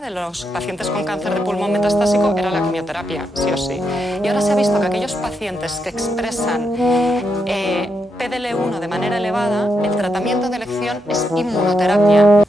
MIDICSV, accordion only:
0, 0, Header, 1, 2, 480
1, 0, Start_track
1, 0, Key_signature, 5, "major"
1, 0, Tempo, 428266
1, 405, Time_signature, 3, 2, 24, 8
1, 13937, End_track
2, 0, Start_track
2, 0, Title_t, "Accordion"
2, 0, Program_c, 0, 21
2, 404, Note_on_c, 0, 47, 50
2, 768, Note_off_c, 0, 47, 0
2, 889, Note_on_c, 0, 51, 53
2, 897, Note_on_c, 0, 54, 43
2, 899, Note_on_c, 0, 59, 61
2, 1114, Note_off_c, 0, 51, 0
2, 1118, Note_off_c, 0, 54, 0
2, 1119, Note_off_c, 0, 59, 0
2, 1361, Note_on_c, 0, 51, 55
2, 1367, Note_on_c, 0, 54, 51
2, 1369, Note_on_c, 0, 59, 60
2, 1590, Note_off_c, 0, 51, 0
2, 1593, Note_off_c, 0, 54, 0
2, 1594, Note_off_c, 0, 59, 0
2, 1833, Note_on_c, 0, 52, 45
2, 2200, Note_off_c, 0, 52, 0
2, 2333, Note_on_c, 0, 52, 45
2, 2340, Note_on_c, 0, 56, 47
2, 2352, Note_on_c, 0, 59, 51
2, 2554, Note_off_c, 0, 52, 0
2, 2558, Note_off_c, 0, 56, 0
2, 2563, Note_off_c, 0, 59, 0
2, 2785, Note_on_c, 0, 52, 61
2, 2797, Note_on_c, 0, 56, 47
2, 2802, Note_on_c, 0, 59, 53
2, 3019, Note_off_c, 0, 52, 0
2, 3025, Note_off_c, 0, 56, 0
2, 3027, Note_off_c, 0, 59, 0
2, 3265, Note_on_c, 0, 42, 60
2, 3630, Note_off_c, 0, 42, 0
2, 3740, Note_on_c, 0, 49, 50
2, 3746, Note_on_c, 0, 54, 50
2, 3755, Note_on_c, 0, 58, 59
2, 3972, Note_off_c, 0, 49, 0
2, 3975, Note_off_c, 0, 54, 0
2, 3980, Note_off_c, 0, 58, 0
2, 4238, Note_on_c, 0, 49, 51
2, 4249, Note_on_c, 0, 54, 45
2, 4253, Note_on_c, 0, 58, 55
2, 4460, Note_off_c, 0, 49, 0
2, 4465, Note_off_c, 0, 54, 0
2, 4468, Note_off_c, 0, 58, 0
2, 4715, Note_on_c, 0, 51, 53
2, 5074, Note_off_c, 0, 51, 0
2, 5186, Note_on_c, 0, 51, 45
2, 5201, Note_on_c, 0, 54, 42
2, 5207, Note_on_c, 0, 58, 54
2, 5414, Note_off_c, 0, 51, 0
2, 5421, Note_off_c, 0, 54, 0
2, 5424, Note_off_c, 0, 58, 0
2, 5663, Note_on_c, 0, 51, 45
2, 5676, Note_on_c, 0, 58, 48
2, 5677, Note_on_c, 0, 54, 46
2, 5894, Note_off_c, 0, 51, 0
2, 5900, Note_off_c, 0, 58, 0
2, 5901, Note_off_c, 0, 54, 0
2, 6163, Note_on_c, 0, 51, 62
2, 6522, Note_off_c, 0, 51, 0
2, 6637, Note_on_c, 0, 51, 50
2, 6647, Note_on_c, 0, 56, 49
2, 6652, Note_on_c, 0, 59, 45
2, 6862, Note_off_c, 0, 51, 0
2, 6867, Note_off_c, 0, 56, 0
2, 6870, Note_off_c, 0, 59, 0
2, 7107, Note_on_c, 0, 51, 52
2, 7119, Note_on_c, 0, 56, 43
2, 7125, Note_on_c, 0, 59, 63
2, 7336, Note_off_c, 0, 51, 0
2, 7342, Note_off_c, 0, 56, 0
2, 7345, Note_off_c, 0, 59, 0
2, 7597, Note_on_c, 0, 52, 49
2, 7958, Note_off_c, 0, 52, 0
2, 8065, Note_on_c, 0, 55, 43
2, 8066, Note_on_c, 0, 52, 55
2, 8077, Note_on_c, 0, 59, 55
2, 8295, Note_off_c, 0, 55, 0
2, 8296, Note_off_c, 0, 52, 0
2, 8301, Note_off_c, 0, 59, 0
2, 8534, Note_on_c, 0, 52, 49
2, 8543, Note_on_c, 0, 59, 56
2, 8549, Note_on_c, 0, 55, 53
2, 8768, Note_off_c, 0, 52, 0
2, 8773, Note_off_c, 0, 59, 0
2, 8776, Note_off_c, 0, 55, 0
2, 9039, Note_on_c, 0, 42, 48
2, 9396, Note_off_c, 0, 42, 0
2, 9510, Note_on_c, 0, 49, 47
2, 9515, Note_on_c, 0, 54, 45
2, 9522, Note_on_c, 0, 58, 55
2, 9734, Note_off_c, 0, 49, 0
2, 9737, Note_off_c, 0, 54, 0
2, 9740, Note_off_c, 0, 58, 0
2, 9970, Note_on_c, 0, 49, 59
2, 9977, Note_on_c, 0, 54, 49
2, 9985, Note_on_c, 0, 58, 52
2, 10204, Note_off_c, 0, 49, 0
2, 10207, Note_off_c, 0, 54, 0
2, 10211, Note_off_c, 0, 58, 0
2, 10462, Note_on_c, 0, 47, 50
2, 10828, Note_off_c, 0, 47, 0
2, 10931, Note_on_c, 0, 51, 50
2, 10940, Note_on_c, 0, 54, 44
2, 10945, Note_on_c, 0, 59, 56
2, 11168, Note_off_c, 0, 51, 0
2, 11172, Note_off_c, 0, 54, 0
2, 11175, Note_off_c, 0, 59, 0
2, 11425, Note_on_c, 0, 51, 48
2, 11428, Note_on_c, 0, 54, 48
2, 11440, Note_on_c, 0, 59, 55
2, 11657, Note_off_c, 0, 51, 0
2, 11659, Note_off_c, 0, 54, 0
2, 11665, Note_off_c, 0, 59, 0
2, 11925, Note_on_c, 0, 47, 68
2, 12284, Note_off_c, 0, 47, 0
2, 12394, Note_on_c, 0, 51, 54
2, 12406, Note_on_c, 0, 54, 55
2, 12418, Note_on_c, 0, 59, 62
2, 12622, Note_off_c, 0, 51, 0
2, 12628, Note_off_c, 0, 54, 0
2, 12634, Note_off_c, 0, 59, 0
2, 12894, Note_on_c, 0, 51, 54
2, 12903, Note_on_c, 0, 54, 58
2, 12911, Note_on_c, 0, 59, 62
2, 13112, Note_off_c, 0, 51, 0
2, 13116, Note_off_c, 0, 54, 0
2, 13120, Note_off_c, 0, 59, 0
2, 13383, Note_on_c, 0, 52, 67
2, 13732, Note_off_c, 0, 52, 0
2, 13842, Note_on_c, 0, 52, 57
2, 13851, Note_on_c, 0, 56, 54
2, 13861, Note_on_c, 0, 59, 70
2, 13937, Note_off_c, 0, 52, 0
2, 13937, Note_off_c, 0, 56, 0
2, 13937, Note_off_c, 0, 59, 0
2, 13937, End_track
0, 0, End_of_file